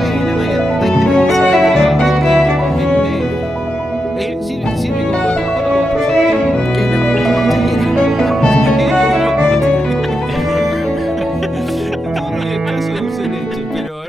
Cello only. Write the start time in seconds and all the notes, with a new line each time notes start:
Already playing: B3
0.83 A3
1.07 C#4
1.31 F#4
1.53 E4
1.77 D4
2.00 F#4
2.24 E4
2.48 D4
2.61 C#4
2.73 C#4
3.21 B3
4.64 A3
4.89 C#4
5.13 F#4
5.37 E4
5.61 C#4
5.96 D4
6.10 E4
6.33 C#4
6.56 B3
7.95 C#4
8.19 B3
8.42 A3
8.66 C#4
8.89 F#4
9.15 E4
9.37 D4
9.62 C#4
9.85 B3
10.10 A3
10.23 B3
10.34 D4
10.84 C#4
12.05 E3
12.18 D3
12.28 E3
13.00 B3
13.23 A3